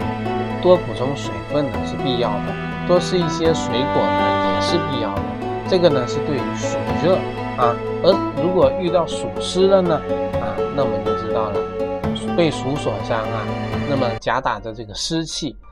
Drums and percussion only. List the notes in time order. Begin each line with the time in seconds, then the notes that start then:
0.01 frame drum
0.26 frame drum
0.75 frame drum
1.24 frame drum
1.50 frame drum
1.74 frame drum
2.24 frame drum
2.47 frame drum
2.72 frame drum
2.96 frame drum
3.45 frame drum
3.94 frame drum
4.18 frame drum
4.45 frame drum
4.68 frame drum
5.17 frame drum
5.66 frame drum
5.91 frame drum
6.15 frame drum
6.40 frame drum
6.89 frame drum
7.38 frame drum
7.62 frame drum
8.12 frame drum
8.62 frame drum
9.36 frame drum
9.85 frame drum
10.34 frame drum
11.06 frame drum
11.56 frame drum
12.04 frame drum
12.76 frame drum
13.25 frame drum
13.73 frame drum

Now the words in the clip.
多补充水分呢是必要的，多吃一些水果呢也是必要的。这个呢是对于暑热啊，而如果遇到暑湿了呢啊，那我们就知道了，被暑所伤啊，那么夹打着这个湿气。